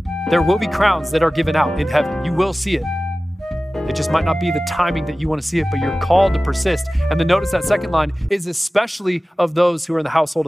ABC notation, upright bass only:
X:1
M:4/4
L:1/8
Q:"Swing" 1/4=174
K:Gphr
V:1 name="Upright bass" clef=bass
F,,2 =E,,2 C,,3 z | F,,2 E,,2 C,,4 | F,,3 z C,,2 =E,,2 | F,,3 z C,,2 D,,2 |
G,,,2 F,,,2 C,,4 | D,,2- (3D,, C,, =A,,, C,,3 A,,, |]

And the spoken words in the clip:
There will be crowns that are given out in heaven. You will see it. It just might not be the timing that you want to see it, but you're called to persist. And then notice that second line is especially of those who are in the household